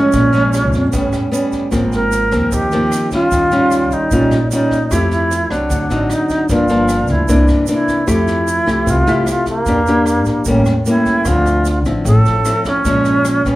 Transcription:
Already playing: A2 F3 G#3 C#4
0.12 A#1 A#2, kick, snare, shaker
0.33 F3 G#3 C#4, snare, shaker
0.53 cross-stick, snare, shaker
0.73 F2, kick, snare, shaker
0.92 A1 A2 G3 B3 C#4, kick, snare, shaker
1.13 E2, cross-stick, snare, shaker
1.31 G3 B3 C#4, snare, shaker
1.52 kick, snare, shaker
1.71 G#1 G#2 F3 A#3 C4, kick, cross-stick, snare, shaker
1.92 A#4, snare, shaker
2.12 snare, shaker
2.31 D#2 F3 A#3 C4, kick, cross-stick, snare, shaker
2.52 D#2 D#3 G4, kick, snare, shaker
2.71 D#2 F3 A#3 C4, snare, shaker
2.92 cross-stick, snare, shaker
3.11 G3 C#4 F4, kick, snare, shaker
3.31 D#2 D#3, kick, snare, shaker
3.51 G3 C#4 F4, snare, shaker
3.71 cross-stick, snare, shaker
3.91 A#1 D#4, kick, snare, shaker
4.11 A#1 A#2 G3 C#4 F4, kick, snare, shaker
4.31 A#1, cross-stick, snare, shaker
4.51 G3 C#4 D#4 F4, snare, shaker
4.71 kick, snare, shaker
4.91 F2 F3 A3 E4 G4, kick, cross-stick, snare, shaker
5.11 E4, snare, shaker
5.31 snare, shaker
5.50 C2 F#3 C4 D4, kick, cross-stick, snare, shaker
5.70 D2 D3, kick, snare, shaker
5.90 A1 F#3 C4 D#4, snare, shaker
6.10 D#4, cross-stick, snare, shaker
6.29 kick, snare, shaker
6.49 G1 G2 F3 A#3 D4 F4, kick, snare, shaker
6.68 F3 A#3 D4, snare, shaker
6.89 cross-stick, snare, shaker
7.07 D2 E4, kick, snare, shaker
7.28 C2 C3 E3 A#3 D4, kick, snare, shaker
7.48 G2, cross-stick, snare, shaker
7.67 E3 A#3 D4, snare, shaker
7.73 E4
7.88 kick, snare, shaker
8.07 F2 F3 A3 E4 G4, kick, cross-stick, snare, shaker
8.12 E4
8.28 snare, shaker
8.47 snare, shaker
8.66 C2 A3 E4 G4, kick, cross-stick, snare, shaker
8.86 C2 C3, kick, snare, shaker
8.90 F4
9.07 C2 A3 E4 G4, snare, shaker
9.26 cross-stick, snare, shaker
9.31 F4
9.46 A#3, kick, snare, shaker
9.66 E2 E3 A#3 D4 G4, kick, snare, shaker
9.87 A#3 D4 G4, snare, shaker
10.06 cross-stick, snare, shaker
10.25 A#2, kick, snare, shaker
10.45 A1 A2 G3 A#3 C#4, kick, snare, shaker
10.66 E2, cross-stick, snare, shaker
10.86 G3 A#3 C#4 E4, snare, shaker
11.06 kick, snare, shaker
11.25 D2 D3 F3 C4 F4, kick, cross-stick, snare, shaker
11.46 snare, shaker
11.65 snare, shaker
11.85 A1 F3 C4 E4, kick, cross-stick, snare, shaker
12.04 A1 A2 A4, kick, snare, shaker
12.25 A1, snare, shaker
12.45 F3 C4 E4, cross-stick, snare, shaker
12.65 C#4, kick, snare, shaker
12.85 A#1 A#2 F3 G#3 C#4, kick, snare, shaker
13.05 snare, shaker
13.25 cross-stick, snare, shaker
13.45 A#1 G3 B3 C#4, kick, snare, shaker

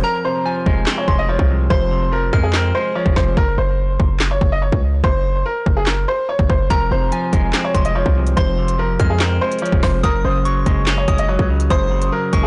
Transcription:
0.03 F2 A#4 A#5
0.24 C3 C5
0.45 F3 G#5
0.66 F1 G#3, kick
0.87 C4, snare, clap
0.98 C#5
1.08 F1 G#3 C6, kick
1.19 D#5
1.29 F3 C#5
1.39 C2, kick
1.50 C3
1.70 F1 F2 C5 C6, kick
1.91 C3
2.12 F3 A#4
2.33 F2 G#3 F6, kick
2.43 G#4
2.53 C4 A#4, snare, clap
2.75 G#3 C5
2.95 F3 C#5
3.06 F1, kick
3.16 F1 C3 C5, kick, snare
3.37 F#1 A#4, kick
3.58 F#1 C5
4.00 F#1, kick
4.20 snare, clap
4.31 C#5
4.41 F#1, kick
4.52 D#5
4.62 C#5
4.72 C#2, kick
5.04 F#1 C5, kick
5.46 A#4
5.66 F#1, kick
5.77 G#4
5.87 A#4, snare, clap
6.08 C5
6.29 C#5
6.39 F#1, kick
6.50 F#1 C5, kick
6.70 F1 F2 A#4 A#5, kick, closed hi-hat
6.91 F1 C3 C5
7.12 F3 G#5, closed hi-hat
7.33 F1 G#3, kick, closed hi-hat
7.53 C4, snare, clap, closed hi-hat
7.64 C#5
7.74 F1 G#3 C6, kick, closed hi-hat
7.85 D#5, closed hi-hat
7.95 F3 C#5
8.06 C2, kick
8.16 C3
8.27 closed hi-hat
8.37 F1 F2 C5 C6, kick, closed hi-hat
8.58 C3
8.68 closed hi-hat
8.78 F3 A#4
9.00 F2 G#3 F6, kick, closed hi-hat
9.10 G#4
9.20 C4 A#4, snare, clap, closed hi-hat
9.41 G#3 C5
9.52 closed hi-hat
9.59 F3 C#5, closed hi-hat
9.66 closed hi-hat
9.72 F1, kick
9.83 F1 C3 C5, kick, snare, open hi-hat
10.03 F#1 F#2 A#4 D#6, kick, closed hi-hat
10.25 F#1 C#3 C5
10.45 F#3 C#6, closed hi-hat
10.66 F#1 G#3, kick, closed hi-hat
10.87 C#4, snare, clap, closed hi-hat
10.98 C#5
11.08 F#1 G#3 D#6, kick, closed hi-hat
11.18 D#5, closed hi-hat
11.29 F#3 C#5
11.39 C#2, kick
11.50 C#3
11.60 closed hi-hat
11.70 F#1 F#2 C5 D#6, kick, closed hi-hat
11.91 C#3
12.02 closed hi-hat
12.12 F#3 A#4
12.33 F#1 G#3 C#6, kick, closed hi-hat
12.43 G#4

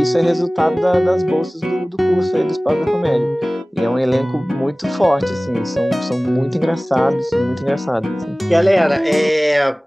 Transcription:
Already playing: B2 F#4
0.22 F#3 B3 C#4 F#4
0.58 F#3 B3 C#4 F#4 A#4
0.77 G#4
0.93 F#2 F#4
1.28 F#3 B3 C#4 F#4
1.62 F#3 B3 C#4 F#4
1.99 F#2 F#4
2.35 F#3 A#3 C#4 E4
2.69 F#3 A#3 C#4 E4 A#4
2.87 G#4
3.05 C#3 A#4
3.42 F#3 A#3 C#4 E4
3.77 F#3 A#3 C#4 E4
4.12 B2 B4
4.49 F#3 B3 C#4 D#4
4.84 F#3 B3 C#4 D#4 D#5
5.04 C#5
5.20 F#2 B4
5.55 F#3 B3 C#4 D#4
5.76 C#5
5.91 F#3 B3 C#4 D#4 D#5
6.12 C#5
6.25 B2 F#4
6.62 F#3 A#3 B3 D#4
6.96 F#3 A#3 B3 D#4 A#4
7.32 F#2 B4
7.68 F#3 A#3 B3 D#4
8.03 F#3 A#3 B3 D#4
8.22 D#4
8.40 G#2 F#4
8.76 F#3 G#3 B3 D#4
8.96 E4
9.12 F#3 G#3 B3 D#4 F#4

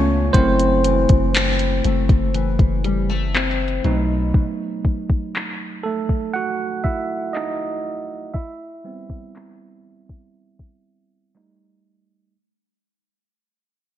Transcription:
Already playing: C#2 C#3 A3 B3 C#4 F4 C#5
0.33 F#1 F#2 A3 C4 E4 C5, kick, closed hi-hat
0.59 closed hi-hat
0.84 E3, closed hi-hat
1.09 F#1, kick, closed hi-hat
1.34 C4, clap, closed hi-hat
1.59 closed hi-hat
1.84 F#1 A3, closed hi-hat
2.09 F#1, kick, closed hi-hat
2.34 E3, closed hi-hat
2.59 F#1, kick, closed hi-hat
2.84 G3, closed hi-hat
3.09 A3
3.34 C4, clap, closed hi-hat
3.51 closed hi-hat
3.68 closed hi-hat
3.84 B1 B2 F#3 A3 D#4, closed hi-hat
4.34 kick
4.85 kick
5.10 kick
5.36 clap
5.83 A3 A4
6.09 kick
6.34 F#4 F#5
6.84 E4 E5, kick
7.33 D#4 D#5, clap
8.34 E4 E5, kick
8.84 G3 B3 C4
9.10 kick
9.36 clap
10.09 kick
10.59 kick
11.35 G3 A3 D#4, clap

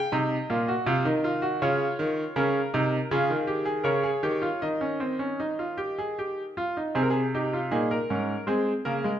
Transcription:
Already playing: G5
0.12 C3 D#4 D#5
0.50 A#2 F4
0.68 F#4
0.86 C3 F4
1.05 D#3 D#4
1.24 F4
1.42 F#4
1.62 C#3 F4 C#5
1.99 D#3
2.36 C#3 C#4 A#4
2.74 C3 D#4
3.11 C#3 F4 G#4
3.30 D#3
3.47 G4
3.65 G#4
3.84 C#3 A#4 C#5
4.03 G#4
4.23 D#3 G4
4.42 F4
4.62 D#3 D#4 D#5
4.81 C#4
5.00 C4
5.19 C#4
5.40 D#4
5.59 F4
5.78 G4
5.99 G#4
6.19 G4
6.57 F4
6.77 D#4
6.95 C3 C4 G#4
7.03 A#4
7.10 G#4
7.35 D#4 G4
7.53 F4
7.71 A#2 D#4 G#4
7.91 A#4
8.10 G#2 C#4
8.47 G#3 C4 G#4
8.85 C#3 A#3 A#4
9.04 G#3

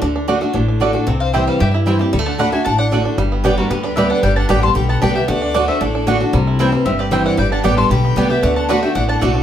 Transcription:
Already playing: A3
0.02 D2 D3 D4
0.16 D4
0.28 D3 A3 D4 F#4 D5 F#5
0.41 A3 D4 F#4
0.53 A1 A2 D4
0.68 D4
0.80 D3 A3 D4 F#4 A4 D5 F#5
0.93 D4 F#4
1.07 C2 C3 C4
1.20 C5 F5
1.33 E3 G3 C4 E4 G4 C5 E5 G5
1.47 G3 C5 F5
1.60 G2 G4 E5 G5
1.74 E4
1.86 E3 G3 C4 E4 C5 G5
1.99 C4 E4 G4
2.13 D2 D3 G3
2.19 A3
2.26 D4 F#5 A5
2.39 D3 A3 D4 F#4 D5 F#5 B5
2.52 D4 F#4 E5 G#5
2.65 A1 A2 D4 F#5 A5
2.78 D4 D5 F#5
2.91 D3 A3 D4 F#4 D5 F#5
3.05 D4
3.17 G1 G2 G3
3.32 B3
3.44 D3 G3 B3 D4 G4 D5 G5
3.57 G3 B3 F#4 G4 A#4
3.70 D2 D3 B3 G4 B4
3.83 D4 B4 D5
3.96 D3 G3 B3 G4 B4 D5 E5 G5
4.10 D4 D5 F#5
4.23 G1 G2 G3 D5 G5
4.36 D4 F#5 A5
4.49 A1 D3 G3 B3 G4 D5 G5 B5
4.62 G3 B3 G4 A5 C6
4.75 B1 D3 G4 G5 B5
4.89 B3 F#5 A5
5.02 C2 D3 G3 B3 D4 G4 D5 G5 B5
5.15 B3 G4 E5 G5
5.28 D2 D3 A3 D5 F#5
5.42 D4
5.54 D3 A3 D4 F#4 D5 F#5
5.68 A3 C5 E5
5.80 A1 A2 D4 A4 D5
5.95 D4
6.07 D3 A3 D4 F#4 D5 F#5
6.20 D4 F#4
6.33 C2 C3 G3
6.47 E4
6.59 E3 G3 C4 E4 C5 G5
6.72 G3 C4 E4
6.85 G1 G2 C4 C5 E5
6.99 G4 B4 D5
7.11 E3 G3 C4 E4 C5 E5 G5
7.26 E4 D5 F#5
7.37 G1 G2 G3 D5 G5
7.52 D4 F#5 A5
7.63 A1 D3 G3 B3 G4 D5 G5 B5
7.77 G3 A5 C6
7.90 B1 D3 G4 G5 B5
8.05 B3
8.16 C2 D3 G3 B3 D4 G4 D5 G5
8.30 B3 G4 E5 G5
8.43 D2 D3 A3 D5 F#5
8.56 D4 F#5 A5
8.69 D3 A3 D4 F#4 D5 F#5 B5
8.83 A3 D4 F#4 E5 G5
8.95 A1 A2 D4 D5 F#5
9.09 D4 F#5 A5
9.21 B1 D3 A3 D4 F#4 D5 F#5
9.35 D4

